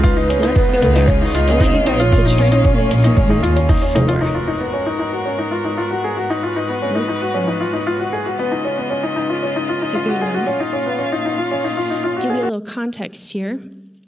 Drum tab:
CC |----------------|----------------|x---------------|----------------|
HH |x-xxx-xxx-xxx-xx|x-xxx-xxx-xxx-xx|----------------|----------------|
BD |o---o---o---o---|o---o---o---o---|----------------|----------------|

CC |----------------|----------------|
HH |----------------|----------------|
BD |----------------|----------------|